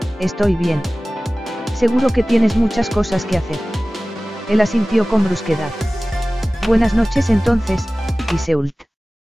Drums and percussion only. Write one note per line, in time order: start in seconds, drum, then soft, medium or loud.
0.02 kick loud
0.02 snare medium
0.02 closed hi-hat medium
0.22 closed hi-hat medium
0.43 kick loud
0.43 closed hi-hat medium
0.64 snare medium
0.64 open hi-hat medium
0.84 kick medium
0.84 snare medium
0.84 closed hi-hat medium
1.05 closed hi-hat medium
1.26 kick medium
1.26 closed hi-hat medium
1.46 snare medium
1.46 closed hi-hat medium
1.67 kick medium
1.67 snare medium
1.67 closed hi-hat medium
1.88 closed hi-hat medium
1.99 snare medium
2.08 kick loud
2.08 closed hi-hat medium
2.29 snare medium
2.29 open hi-hat medium
2.50 kick medium
2.50 snare medium
2.50 closed hi-hat medium
2.71 snare medium
2.71 closed hi-hat medium
2.91 kick loud
2.91 snare medium
2.91 closed hi-hat medium
3.12 snare medium
3.12 closed hi-hat medium
3.32 kick loud
3.32 snare medium
3.32 closed hi-hat medium
3.53 snare medium
3.53 closed hi-hat medium
3.74 kick loud
3.74 snare medium
3.74 closed hi-hat medium
3.95 snare medium
3.95 open hi-hat medium
5.81 kick loud
5.81 closed hi-hat medium
5.81 crash loud
6.02 closed hi-hat medium
6.22 closed hi-hat medium
6.43 kick loud
6.43 closed hi-hat medium
6.64 clap loud
6.64 closed hi-hat medium
6.84 closed hi-hat medium
7.05 closed hi-hat medium
7.26 open hi-hat medium
7.46 kick loud
7.46 closed hi-hat medium
7.67 closed hi-hat medium
7.78 kick medium
7.88 closed hi-hat medium
8.09 kick loud
8.09 closed hi-hat medium
8.19 snare medium
8.29 clap loud
8.29 closed hi-hat medium